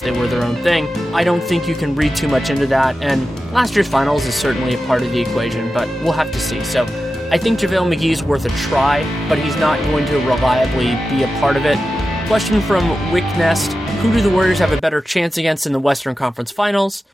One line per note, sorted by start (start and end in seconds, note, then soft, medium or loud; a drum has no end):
0.00 0.10 A1 medium
0.00 0.29 C5 medium
0.00 snare soft
0.14 0.37 A1 medium
0.14 0.36 A2 medium
0.14 0.36 E3 medium
0.14 0.36 A3 medium
0.14 ride medium
0.30 0.57 D5 medium
0.40 0.63 C2 medium
0.40 ride medium
0.56 0.93 C5 medium
0.68 0.91 A1 medium
0.68 ride medium
0.95 1.17 A1 medium
0.95 1.21 A4 medium
0.95 snare loud
0.95 ride medium
1.22 1.44 A2 medium
1.22 1.72 C5 medium
1.22 ride medium
1.48 1.94 A1 medium
1.48 ride medium
1.75 ride medium
2.02 2.47 A1 medium
2.02 2.24 A2 medium
2.02 2.24 E3 medium
2.02 2.24 A3 medium
2.02 2.52 E5 loud
2.02 kick loud
2.02 ride medium
2.29 2.51 A2 medium
2.29 2.51 E3 medium
2.29 2.51 A3 medium
2.29 ride medium
2.56 2.79 A1 medium
2.56 ride medium
2.83 3.06 E2 medium
2.83 ride medium
3.09 3.33 A1 medium
3.09 snare loud
3.09 ride medium
3.37 3.60 E2 medium
3.37 ride medium
3.63 4.09 A1 medium
3.63 ride medium
3.91 4.05 E5 loud
3.91 ride medium
4.06 4.47 D5 medium
4.18 4.41 A1 medium
4.18 4.40 A2 medium
4.18 4.40 E3 medium
4.18 4.40 A3 medium
4.18 kick medium
4.18 ride medium
4.33 snare soft
4.44 4.67 A1 medium
4.44 4.66 A2 medium
4.44 4.66 E3 medium
4.44 4.67 A3 medium
4.44 4.99 C5 medium
4.44 ride medium
4.71 4.94 C2 medium
4.71 ride medium
4.98 5.21 A1 medium
4.98 7.92 C5 medium
4.98 ride medium
5.25 5.48 A1 medium
5.25 snare loud
5.25 ride medium
5.52 5.75 A2 medium
5.52 ride medium
5.78 6.24 A1 medium
5.78 ride medium
6.06 ride medium
6.33 6.79 A1 medium
6.33 6.55 A2 medium
6.33 6.55 E3 medium
6.33 6.55 A3 medium
6.33 kick loud
6.33 ride medium
6.60 6.82 A2 medium
6.60 6.82 E3 medium
6.60 6.82 A3 medium
6.60 ride medium
6.87 7.10 A1 medium
6.87 ride medium
7.14 7.37 E2 medium
7.14 ride medium
7.41 7.64 A1 medium
7.41 snare loud
7.41 ride medium
7.68 7.91 E2 medium
7.68 ride medium
7.96 8.41 A1 medium
7.96 snare medium
8.08 high tom medium
8.22 mid tom medium
8.35 floor tom medium
8.49 8.71 A1 loud
8.49 8.75 A2 medium
8.49 8.75 E3 loud
8.49 8.75 A3 loud
8.49 kick loud
8.49 crash loud
8.49 crash medium
8.75 8.99 A1 medium
8.75 9.02 A2 medium
8.75 9.02 E3 medium
8.75 9.03 A3 medium
9.02 9.25 A1 medium
9.02 9.29 A2 medium
9.02 9.29 E3 medium
9.02 9.30 A3 medium
9.02 crash medium
9.29 9.52 E2 medium
9.29 9.55 A2 medium
9.29 9.56 E3 medium
9.29 9.56 A3 medium
9.29 9.43 D5 medium
9.43 9.57 E5 medium
9.55 9.79 A1 loud
9.55 9.82 A2 medium
9.55 9.83 E3 loud
9.55 9.83 A3 medium
9.55 9.81 C5 medium
9.55 snare loud
9.55 crash medium
9.81 10.06 C2 medium
9.81 10.10 A2 medium
9.81 10.09 E3 loud
9.81 10.10 A3 loud
9.81 10.59 D5 medium
9.81 kick medium
10.11 10.33 A1 medium
10.11 10.37 A2 medium
10.11 10.37 E3 loud
10.11 10.37 A3 loud
10.11 crash medium
10.38 10.60 A1 medium
10.38 10.63 A2 medium
10.38 10.64 E3 medium
10.38 10.64 A3 medium
10.38 kick medium
10.60 10.68 E5 loud
10.64 10.87 A1 loud
10.64 10.90 A2 loud
10.64 10.91 E3 loud
10.64 10.92 A3 loud
10.64 kick loud
10.64 crash medium
10.87 11.56 G5 loud
10.92 11.14 A1 medium
10.92 11.18 A2 medium
10.92 11.18 E3 medium
10.92 11.18 A3 medium
11.19 11.41 A1 medium
11.19 11.45 A2 medium
11.19 11.45 E3 loud
11.19 11.46 A3 loud
11.19 crash medium
11.45 11.67 A1 medium
11.45 11.71 A2 medium
11.45 11.71 E3 medium
11.45 11.71 A3 loud
11.56 11.67 A5 loud
11.68 11.94 C2 medium
11.68 11.97 A2 medium
11.68 12.20 A5 loud
11.72 11.97 E3 loud
11.72 11.98 A3 loud
11.72 snare loud
11.72 crash medium
11.98 12.22 E2 medium
11.98 12.23 A2 medium
11.98 12.23 E3 medium
11.98 12.24 A3 loud
11.98 kick medium
12.24 12.82 A1 medium
12.24 12.51 A2 loud
12.24 12.51 E3 loud
12.24 12.52 A3 loud
12.24 crash medium
12.52 12.78 A2 medium
12.52 12.78 E3 medium
12.52 12.78 A3 medium
12.52 kick medium
12.52 snare soft
12.77 13.02 G1 loud
12.77 13.05 G2 medium
12.77 13.04 D3 loud
12.77 13.06 G3 loud
12.77 13.56 G5 loud
12.77 kick loud
12.77 crash medium
13.05 13.30 G1 medium
13.05 13.32 G2 medium
13.05 13.31 D3 medium
13.05 13.32 G3 medium
13.32 13.56 G1 loud
13.32 13.58 G2 loud
13.32 13.58 D3 loud
13.32 13.59 G3 loud
13.32 crash medium
13.58 13.83 D2 medium
13.58 13.84 G2 medium
13.58 13.85 D3 medium
13.58 13.85 G3 loud
13.85 14.10 G1 medium
13.85 14.10 G2 medium
13.85 14.11 D3 medium
13.85 14.11 G3 loud
13.85 14.14 E5 loud
13.85 snare loud
13.85 crash medium
14.12 14.37 A#1 medium
14.12 14.39 G2 medium
14.12 14.39 D3 medium
14.12 14.39 G3 medium
14.12 14.66 D5 loud
14.12 kick medium
14.40 14.63 G1 medium
14.40 14.65 G2 loud
14.40 14.64 D3 loud
14.40 14.65 G3 loud
14.40 crash medium
14.65 14.79 G1 medium
14.65 14.79 G2 medium
14.65 14.79 D3 medium
14.65 14.79 G3 medium
14.65 14.79 D5 medium
14.65 kick medium
14.70 snare soft